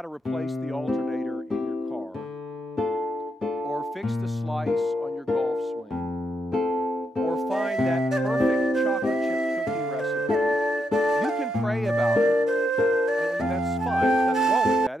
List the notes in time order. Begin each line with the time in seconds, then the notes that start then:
0.25 C3
0.87 C4 E4 G4
1.50 C4 E4 G4
2.14 D3
2.77 D4 F4 A4
3.41 D4 F4 A4
4.03 A#2
4.66 D4 F4 A#4
5.28 D4 F4 A#4
5.90 F2
6.52 C4 F4 A4
7.15 C4 F4 A4
7.51 E5
7.78 C3
8.11 D5
8.17 C5
8.26 D5
8.40 C4 E4 G4
8.74 C5
9.02 C4 E4 G4 E5
9.67 D3 F5
9.99 C5
10.28 D4 F4 A4 E5
10.34 D5
10.91 D4 F4 A4 D5
11.24 G5
11.29 F5
11.54 A#2
11.85 D5
12.16 D4 F4 A#4
12.47 C5
12.78 D4 F4 A#4
13.08 D5
13.39 F2 F5
13.80 A5
13.88 G5
14.01 C4 F4 A4
14.34 A5
14.65 C4 F4 A4